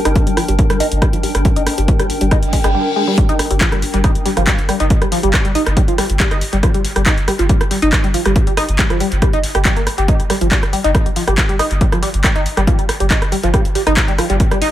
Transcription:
Already playing: D4 A#4 G5
0.05 G1 D#4, cross-stick, closed hi-hat
0.15 kick, closed hi-hat
0.27 G1 G3, closed hi-hat
0.37 F3, cross-stick, open hi-hat
0.48 G1 G3, closed hi-hat
0.59 kick, closed hi-hat
0.70 G1 G3, cross-stick, closed hi-hat
0.80 D#4, open hi-hat
0.92 G1, closed hi-hat
1.02 G3, kick, cross-stick, closed hi-hat
1.13 G1 F3, closed hi-hat
1.23 G3, open hi-hat
1.35 G1, cross-stick, closed hi-hat
1.45 G3, kick, closed hi-hat
1.56 G1 D#4, closed hi-hat
1.67 cross-stick, open hi-hat
1.78 G1 G3, closed hi-hat
1.88 F3, kick, closed hi-hat
2.00 G1 G3, cross-stick, closed hi-hat
2.10 open hi-hat
2.21 G1 G3, closed hi-hat
2.31 D#4, kick, cross-stick, closed hi-hat, reverse cymbal
2.43 G1, closed hi-hat
2.53 G#3, kick, open hi-hat
2.64 G1 G#3, cross-stick, closed hi-hat
2.75 G3
2.96 G#3
3.08 G3
3.18 G3, kick, closed hi-hat
3.29 G1 D#4, closed hi-hat
3.39 cross-stick, open hi-hat
3.51 G1 G3, closed hi-hat
3.61 F3, kick, clap, closed hi-hat
3.72 G1 G3, cross-stick, closed hi-hat
3.82 open hi-hat
3.94 G1 G3, closed hi-hat
4.04 D#4, kick, cross-stick, closed hi-hat
4.15 G1, closed hi-hat
4.26 G3, open hi-hat
4.37 G1 F3, cross-stick, closed hi-hat
4.47 G3, kick, clap, closed hi-hat
4.59 G1, closed hi-hat
4.69 G3, cross-stick, open hi-hat
4.80 G1 D#4, closed hi-hat
4.90 kick, closed hi-hat
5.02 G1 G3, cross-stick, closed hi-hat
5.12 F3, open hi-hat
5.23 G1 G3, closed hi-hat
5.34 kick, cross-stick, clap, closed hi-hat
5.45 G1 G3, closed hi-hat
5.55 D#4, open hi-hat
5.67 G1, cross-stick, closed hi-hat
5.77 G3, kick, closed hi-hat
5.88 G1 F3, closed hi-hat
5.98 G3, cross-stick, open hi-hat
6.10 G1, closed hi-hat
6.20 G3, kick, clap, closed hi-hat
6.31 G1 D#4, cross-stick, closed hi-hat
6.41 open hi-hat
6.53 G1 G3, closed hi-hat
6.63 F3, kick, cross-stick, closed hi-hat
6.74 G1 G3, closed hi-hat
6.85 open hi-hat
6.96 G1 G3, cross-stick, closed hi-hat
7.06 D#4, kick, clap, closed hi-hat
7.18 G1, closed hi-hat
7.28 G3, cross-stick, open hi-hat
7.39 G1 F3, closed hi-hat
7.49 G3, kick, closed hi-hat
7.61 G1, cross-stick, closed hi-hat
7.71 G3, open hi-hat
7.82 G1 D#4, closed hi-hat
7.92 kick, cross-stick, clap, closed hi-hat
8.04 G1 G3, closed hi-hat
8.14 F3, open hi-hat
8.25 G1 G3, cross-stick, closed hi-hat
8.36 kick, closed hi-hat
8.47 G1 G3, closed hi-hat
8.57 D#4, cross-stick, open hi-hat
8.69 G1, closed hi-hat
8.79 G3, kick, clap, closed hi-hat
8.90 G1 F3, cross-stick, closed hi-hat
9.00 G3, open hi-hat
9.12 G1, closed hi-hat
9.22 G3, kick, cross-stick, closed hi-hat
9.33 G1 D#4, closed hi-hat
9.44 open hi-hat
9.55 G1 G4, cross-stick, closed hi-hat
9.65 G3, kick, clap, closed hi-hat
9.76 G1 A#3, closed hi-hat
9.87 cross-stick, open hi-hat
9.98 G1 G4, closed hi-hat
10.08 D#4, kick, closed hi-hat
10.20 G1, closed hi-hat
10.30 G3, cross-stick, open hi-hat
10.41 G1 F3, closed hi-hat
10.51 G3, kick, clap, closed hi-hat
10.63 G1, cross-stick, closed hi-hat
10.73 G3, open hi-hat
10.84 G1 D#4, closed hi-hat
10.95 kick, cross-stick, closed hi-hat
11.06 G1 G3, closed hi-hat
11.16 F3, open hi-hat
11.28 G1 G3, cross-stick, closed hi-hat
11.38 kick, clap, closed hi-hat
11.49 G1 G3, closed hi-hat
11.59 D#4, cross-stick, open hi-hat
11.71 G1, closed hi-hat
11.81 G3, kick, closed hi-hat
11.92 G1 F3, cross-stick, closed hi-hat
12.03 G3, open hi-hat
12.14 G1, closed hi-hat
12.24 G3, kick, cross-stick, clap, closed hi-hat
12.36 G1 D#4, closed hi-hat
12.46 open hi-hat
12.57 G1 G3, cross-stick, closed hi-hat
12.67 F3, kick, closed hi-hat
12.79 G1 G3, closed hi-hat
12.89 cross-stick, open hi-hat
13.00 G1 G3, closed hi-hat
13.11 D#4, kick, clap, closed hi-hat
13.22 G1, cross-stick, closed hi-hat
13.32 G3, open hi-hat
13.43 G1 F3, closed hi-hat
13.54 G3, kick, cross-stick, closed hi-hat
13.65 G1, closed hi-hat
13.75 G3, open hi-hat
13.87 G1 D#4, cross-stick, closed hi-hat
13.97 kick, clap, closed hi-hat
14.08 G1 G3, closed hi-hat
14.18 F3, cross-stick, open hi-hat
14.30 G1 G3, closed hi-hat
14.40 kick, closed hi-hat
14.51 G1 G3, cross-stick, closed hi-hat
14.62 D#4, open hi-hat

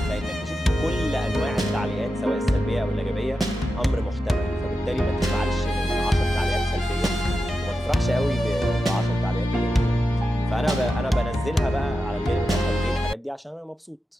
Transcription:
Already playing: F1 F3 C4 D#4 G#4 A#4 F5
0.20 D#2 D#5
0.47 D#5
0.65 G#1 G#2 D#3 G#3 A#3 C4 A#4, kick, floor tom
1.35 G#1 G#3 C4 A#4, floor tom
1.56 G#1, snare
2.25 G#3 C4 A#4
2.48 G#1, kick, floor tom
3.41 snare
3.62 floor tom
3.84 C2, kick
4.29 F1 C3 F3 G#3 D#4 F4 G#4 D#5, kick, floor tom
4.98 F1 G#3 F4 D#5, floor tom
5.20 F1 C5, snare
5.68 G#5
5.88 G#3 F4 D#5
6.11 F1 F4 G5, kick, floor tom
6.80 F5
7.04 snare
7.25 floor tom
7.48 F1 D#5
7.72 D5
7.94 A#1 A#2 F3 A#3 D4 F4 D5, kick, floor tom
8.62 A#1 A#3 F4 D5, floor tom
8.85 A#1, snare
9.53 A#3 F4 F5
9.76 A#1 G#3, kick, floor tom
10.21 G#5
10.67 G5, snare
10.89 D6, floor tom
11.12 C2 F5 C6, kick
11.34 A#5, floor tom
11.57 F1 C3 G#3 C4 D#4 F4 G#4 D#5, kick, floor tom
12.25 F1 G#3 F4 F5, floor tom
12.49 F1 C5, snare
12.96 G#5

